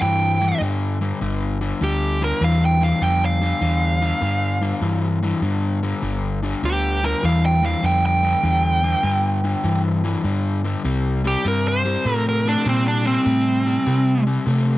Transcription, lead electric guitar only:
0.02 G5
1.83 G4
2.24 A#4
2.44 F5
2.65 G5
2.84 F5
3.04 G5
3.25 F5
6.65 G4
7.06 A#4
7.25 F5
7.46 G5
7.66 F5
7.86 G5
8.06 G5
11.27 G4
11.48 A#4
11.68 C5
12.14 A#4
12.29 A#4
12.48 D4
12.69 C4
12.88 D4
13.07 C4

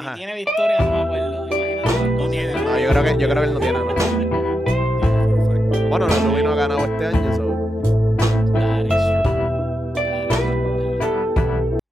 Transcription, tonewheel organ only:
0.80 G3 E4 G4
5.02 A3 C4 E4 A4
9.25 G3 B3 G4

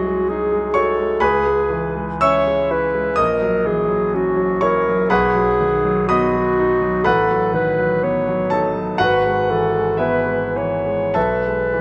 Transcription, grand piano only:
Already playing: C2 F#3 G#3 D#5 C6 D#6
0.07 G#3
0.30 D#4
0.52 G#3
0.74 F#4 C#5 C#6
0.99 G#3
1.20 C#2 B4 G#5 B5
1.46 G#3
1.70 E3
1.96 G#3
2.21 C#4 E5 C#6 E6
2.47 G#3
2.71 E4
2.94 G#3
3.16 A#1 D#5 D#6
3.42 F#3
3.65 E3
3.88 F#3
4.14 C#4
4.36 F#3
4.61 E4 C#5 C#6
4.88 F#3
5.10 B1 B4 F#5 B5
5.35 F#3
5.60 D#3
5.85 F#3
6.09 B3 D#5 B5 D#6
6.34 F#3
6.59 D#4
6.82 F#3
7.04 A1 B4 F#5 B5
7.30 F#3
7.54 D#3
7.79 F#3
8.03 B3
8.28 F#3
8.50 D#4 A4 A5
8.76 F#3
8.98 G#1 F#4 B4 F#5
9.26 G#3
9.49 E3
9.73 G#3
9.97 B3 E4 B4 E5
10.26 G#3
10.56 E3
10.86 G#3
11.14 B1 A4 E5 A5
11.46 G#3
11.74 E3

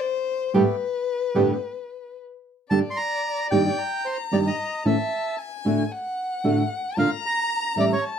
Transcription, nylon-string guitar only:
0.54 G2 A2 D3 G3 B3 G4
1.35 G2 A2 D3 G3 B3 G4
2.71 G2 D3 G3 A#3 D4 G4
3.51 G2 D#3 G3 A#3 D#4 G4
4.32 G2 D#3 G3 A#3 D#4 G4
4.85 A2 E3 A3 C#4 E4
5.65 A2 D3 A3 D4 F#4
6.44 A2 D3 A3 D4 F#4
6.97 A#2 D3 A#3 D4 F4
7.76 A2 E3 G3 C#4 E4

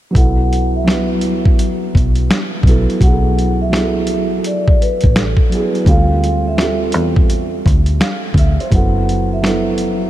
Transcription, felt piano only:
0.11 F#3 B3
0.15 E4 A4
0.84 F#3 B3
0.88 E4 B4
2.63 F#3 B3 E4
2.69 A4
3.00 F#3 B3
3.04 E4 G#4
3.12 A4
3.69 F#3 B3 E4
3.76 G#4
3.82 A4
5.49 F#3 B3
5.54 E4 G#4
5.85 G3 C4
5.89 F4 A4
6.57 G3 C4
6.61 F4 A4
8.01 F5
8.39 E5
8.61 C5
8.70 F#3 B3 E4
8.76 A4
9.42 F#3 B3
9.46 E4 A4

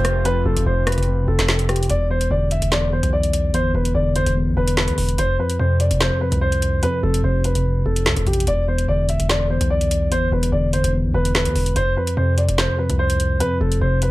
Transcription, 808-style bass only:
Already playing: F1
0.46 F1
0.57 F1
0.66 F1
0.98 F1
1.18 E1
1.28 F1
1.39 F1
1.89 E1
2.31 E1
2.62 E1
3.03 B1
3.54 G1
3.75 E1
3.95 E1
4.16 G1
4.27 E1
4.47 B1
4.57 E1
4.88 E2
4.98 E1
5.18 F1
5.59 F2
5.91 F1
6.32 C2
6.83 F2
7.03 F1
7.24 F1
7.55 F1
7.76 E1
7.86 F1
8.06 C2
8.17 F1
8.27 A1
8.47 E1
8.88 E1
9.20 E1
9.61 B1
10.12 G1
10.32 E1
10.53 E1
10.73 G1
10.84 E1
11.05 B1
11.14 E1
11.46 E2
11.55 E1
11.76 F1
12.17 F2
12.49 F1
12.90 C2
13.40 F2
13.61 F1
13.81 F1

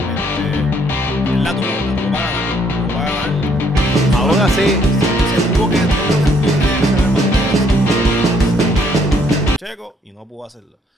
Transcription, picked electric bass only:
0.01 F2
0.19 G1
0.37 G1
0.55 D2
0.72 G1
0.90 C2
1.08 C2
1.26 C2
1.43 G2
1.61 A2
1.80 C2
1.97 G2
2.15 A#1
2.33 A#1
2.50 A#1
2.69 A#1
2.87 A1
3.05 G1
3.23 G1
3.41 D2
3.59 G1
3.77 C2
3.93 C2
4.13 C2
4.29 G2
4.48 A2
4.65 C2
4.84 G2
5.01 A#1
5.19 A#1
5.37 A#1
5.55 A#1
5.73 F2
5.91 G1
6.10 G1
6.27 D2
6.44 G1
6.63 C2
6.80 C2
6.98 C2
7.16 G2
7.34 A2
7.51 C2
7.70 G2
7.88 A#1
8.05 A#1
8.22 A#1
8.40 A#1
8.59 F#1
8.76 G1
8.94 G1
9.12 D2
9.30 G1
9.48 C2

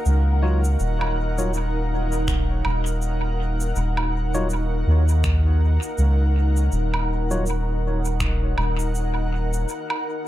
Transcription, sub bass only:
0.06 C#2
0.80 D#1
2.65 D#1
3.76 D#1
4.87 D#2
5.98 C#2
6.72 D#1
8.57 D#1

